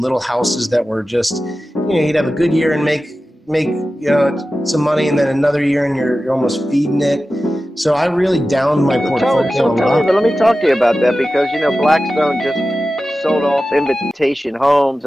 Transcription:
0.41 F#3 G#3 B3 C#4 D#4
0.57 C#4 D#4
0.71 C#4 D#4
1.30 F#3 G#3 B3 C#4 F#4
1.60 C#4 D#4
1.75 F#3 G#3 B3 C#4 D#4
2.18 F#3 G#3 B3 C#4 D#4
2.48 F#3 A3 B3 C#4 E4
2.92 C#4 D#4
3.07 C#4 F#4
3.65 F#3 A3 B3 C#4 F#4
3.93 C#4 D#4
4.08 F#3 A3 B3 C#4 E4
4.23 G#5
4.37 F#5
4.52 F#3 A3 B3 C#4 E4 E5
4.91 C#5
4.96 F#3 A3 B3 C#4 F#4
5.10 G3 A3 B3 D4 E4
5.25 D4 G4
5.40 D4 E4
5.98 G3 A3 B3 D4 E4
6.27 D4 F#4
6.41 G3 A3 B3 D4 E4
6.85 G3 A3 B3 D4 F#4
7.30 G3 A3 B3 D4 E4
7.43 F#3 G#3 B3 C#4 E4
7.60 C#4 F#4
7.73 C#4 E4
8.32 F#3 G#3 B3 C#4 F#4
8.61 C#4 D#4
8.76 F#3 G#3 B3 C#4 E4
8.91 E5 F#5
9.20 F#3 G#3 B3 C#4 E4 E5 F#5
9.51 G#5
9.64 F#3 G#3 B3 C#4 D#4
9.77 F#3 G#3 B3 C#4 D#4 F#5
10.08 D#5
10.21 F#3 G#3 B3 C#4 D#4
10.65 C#4 F#4 C#5
10.93 F#3 G#3 B3 C#4 D#4
11.12 B4
11.23 C#4 D#4 F#5
11.54 E5
11.68 F#3 G#3 B3 C#4 F#4
11.81 F#3 A3 B3 C#4 E4 G#5
12.10 F#5
12.40 E5
12.55 F#3 A3 B3 C#4 D#4
12.98 C#4 F#4 C#5
13.28 F#3 A3 B3 C#4 D#4
13.56 C#4 D#4 A5
13.87 G#5
14.01 F#3 A3 B3 C#4 E4

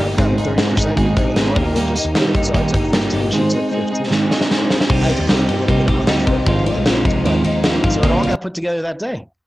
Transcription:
Already playing: A#3 D#4 G4
0.00 G1 A#3 D#4
0.17 G#1 G#2 D#3 G#3 C4 D#4 G#4, kick, closed hi-hat
0.37 G#3 C4 D#4 G#4, closed hi-hat
0.48 G#1
0.57 G#2 G#3 C4 D#4 G#4, snare, closed hi-hat
0.76 G#1 G#3 C4 D#4 G#4, kick, closed hi-hat
0.96 G#2 D#3 G#3 C4 D#4 G#4, kick, closed hi-hat
1.16 A#1 G#3 C4 D#4 G#4, kick, closed hi-hat
1.35 G#1 G#3 C4 D#4 G#4, snare, closed hi-hat
1.55 D#2 A#3 D#4 G4, kick, open hi-hat
1.75 D#3 G3 A#3 D#4 G4, closed hi-hat
1.94 A#3 D#4 G4, closed hi-hat
2.05 D#2
2.14 D#3 G3 A#3 D#4 G4, snare, closed hi-hat
2.34 G2 A#3 D#4 G4, kick, closed hi-hat
2.53 D#3 G3 A#3 D#4 G4, kick, closed hi-hat
2.73 G1 A#3 D#4 G4, kick, closed hi-hat
2.93 G3 A#3 D#4 G4, snare, closed hi-hat
3.12 G1 A#3 D#4 G4, open hi-hat
3.32 G#2 D#3 G#3 C4 D#4 G#4
3.51 G#3 C4 D#4 G#4
3.71 G#3 C4 D#4 G#4
3.91 G#3 C4 D#4 G#4
4.10 G#2 D#3 G#3 C4 D#4 G#4, snare
4.30 G#3 C4 D#4 G#4, snare
4.41 snare
4.49 G#3 C4 D#4 G#4, snare
4.69 G#3 C4 D#4 G#4, snare
4.80 snare
4.89 C2 C3 G3 C4 D#4 G4, kick, crash
5.09 C4 D#4 G4, ride
5.20 D#2
5.28 C2 G3 C4 D#4 G4, snare, ride
5.48 G2 C4 D#4 G4, ride
5.68 C3 G3 C4 D#4 G4, kick, ride
5.87 C2 C4 D#4 G4, kick, ride
6.07 D2 G3 C4 D#4 G4, snare, ride
6.26 C2 C4 D#4 G4, kick, ride
6.46 G#1 G#2 D#3 F3 G#3 C4 D#4 F4, kick, ride
6.66 F3 G#3 C4 F4, ride
6.76 C2
6.85 A#1 F3 G#3 C4 F4, snare, ride
7.05 C2 F3 G#3 C4 D#4 F4, kick, ride
7.24 D#2 G#2 D#3 F3 G#3 C4 F4, ride
7.43 D#2 F3 G#3 C4 D#4 F4, ride
7.63 F3 G#3 A#3 C4 F4, snare, ride
7.75 C4
7.83 G#1 F3 G#3 C4 F4, kick, ride
8.02 A#1 A#2 D3 F3 A#3 C4 D4 F4, kick, ride
8.22 F3 A#3 C4 F4, ride

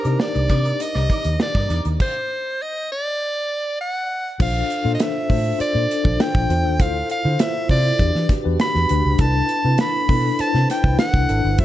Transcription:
Already playing: D4 D#4 G4 A#4 C5
0.05 C3 D4 D#4 G4 A#4 D5, closed hi-hat
0.20 D5, muted clean electric guitar stroke, snare
0.35 C2, muted clean electric guitar stroke, closed hi-hat
0.49 C3 D#4 A#4 D5, kick, closed hi-hat
0.65 muted clean electric guitar stroke, closed hi-hat
0.80 D#5, muted clean electric guitar stroke, closed hi-hat
0.95 C2 D#4 A#4 D5, snare
1.10 D#4 A#4 D5, kick, closed hi-hat
1.24 D#2, muted clean electric guitar stroke, closed hi-hat
1.40 D5, muted clean electric guitar stroke, snare
1.54 G2 D#4 A#4 D5, kick, snare
1.70 E2 D#4 A#4 D5, closed hi-hat
1.85 D#2, muted clean electric guitar stroke, closed hi-hat
2.00 C5, kick, crash
2.62 D#5
2.92 D5
3.81 F#5
4.39 A#1 D4 F4 A4 C5 F5, kick, crash
4.70 closed hi-hat
4.84 A#2 D4 F4 A4 C5
4.94 D#5
5.00 E5, snare, closed hi-hat
5.29 A2 D4 F4 A4 C5, kick, open hi-hat
5.58 D4 F4 A4 C5 D5, muted fingered electric bass stroke, closed hi-hat
5.75 A#2
5.91 closed hi-hat
6.04 A#1 D4 F4 A4 C5, kick
6.20 G5, snare, closed hi-hat
6.35 A#1, kick, snare
6.49 E2 D4 F4 A4 C5, closed hi-hat
6.65 D#2
6.79 D2 E4 F4 A4 C5 F5, kick, closed hi-hat
7.10 F5, closed hi-hat
7.24 D3 E4 F4 A4 C5
7.39 E5, snare, closed hi-hat
7.69 C3 E4 F4 A4 C5 D5, kick, open hi-hat
7.99 E2 D4 F#4 G4 B4, kick, closed hi-hat
8.15 E3, snare
8.29 kick, snare, closed hi-hat
8.44 E2 D4 F#4 G4 B4
8.60 B5, snare, closed hi-hat
8.75 E2, snare
8.89 D2 D4 F#4 G4 B4, closed hi-hat
9.05 C#2
9.19 C2 D4 E4 A4 B4 A5, kick, closed hi-hat
9.49 closed hi-hat
9.64 C3 D4 E4 A4 B4
9.78 B5, snare, closed hi-hat
10.09 B2 D4 E4 A4 B4, kick, open hi-hat
10.39 D4 E4 A4 C5 A5, muted fingered electric bass stroke, closed hi-hat
10.54 C3, snare
10.70 G5, snare, closed hi-hat
10.84 C2 D4 E4 A4 B4, kick
10.99 F#5, snare, closed hi-hat
11.14 C2, kick, snare
11.29 G#1 D4 E4 A4 B4, closed hi-hat
11.45 G1
11.58 F#2 E4 F#4 A4 C5 E5, kick, closed hi-hat

